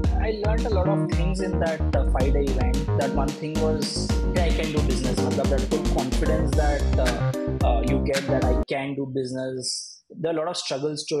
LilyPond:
<<
  \new Staff \with { instrumentName = "Tine electric piano" } { \time 4/4 \key c \minor \tempo 4 = 111 <g ees' bes'>8 r16 <g ees' bes'>8 r16 <g ees' f'>8 r8 <g ees' bes'>8 r8 <g ees' bes'>16 r16 | <aes c' bes'>8 r16 <aes c' bes'>8 r16 <aes c' bes'>8 r8 <aes c' bes'>8 r8 <g d' bes'>8~ | <g d' bes'>8 r16 <g d' f'>8 r16 <g d' bes'>8 r8 <g d' f'>8 r8 <g d' c''>16 r16 | <c' ees' g' d''>8 r16 <c' ees' g' d''>8 r16 <c' ees' g' d''>16 r16 <c' ees' g' d''>8. r8 <c' ees' g' d''>16 <bes ees' g' ees''>8 | }
  \new Staff \with { instrumentName = "Analog synth bass" } { \clef bass \time 4/4 \key c \minor ees,8 r16 ees16 r16 ees,16 ees8 ees8 r16 ees,16 r16 ees,16 fis,,16 g,,16 | aes,,8 aes,,8 aes,16 aes,16 r16 aes,,16 r8 aes,,8 r16 aes,,16 g,,16 fis,,16 | g,,8 r16 g,16 r16 g,,16 g,8 g,8 r16 g,,16 r16 g,,16 bes,,16 b,,16 | c,8 c,8 c16 c16 r16 c,16 r8 c,8 r16 c,16 ees,16 d,16 | }
  \new DrumStaff \with { instrumentName = "Drums" } \drummode { \time 4/4 <bd sn>8. bd16 sn4 <bd sn>4 sn8 bd8 | <hh bd sn>8 <hh sn>16 bd16 <hh sn>8 <hh sn>8 <hh sn>8 <hh sn>8 <hh sn>8 <hho bd sn>8 | <hh bd sn>16 sn16 <hh sn>16 <bd sn>16 <hh sn>16 sn16 <hh sn>16 sn16 <hh bd sn>16 sn16 <hh sn>16 sn16 <hh sn>16 sn16 hho8 | <cymc hh bd>8 hh16 bd16 <hc hh sn>8 hh8 <hh bd>8 hh8 <hc hh sn>8 <hho bd>8 | }
>>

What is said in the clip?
I learned a lot of things in that uh, five day event. That one thing was, hey, I can do business. Matlab, that whole confidence that uh, uh, you get that I can do business there are a lot of struggles to